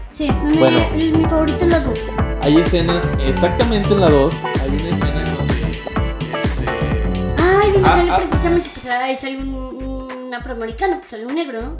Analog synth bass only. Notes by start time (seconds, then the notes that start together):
0.30 G2
0.91 G2
1.14 G2
1.24 E2
1.61 D2
1.85 E2
2.19 C2
2.80 C2
2.90 D2
3.03 D2
3.27 F#2
3.50 D1
3.84 D2
3.97 C2
4.08 G2
4.68 G2
4.92 G2
5.02 E2
5.39 D2
5.63 E2
5.97 C2
6.57 C2
6.68 D2
6.81 D2
7.04 F#2
7.28 D1
7.52 D2
7.62 D1
7.76 C2
7.86 E2
8.33 E2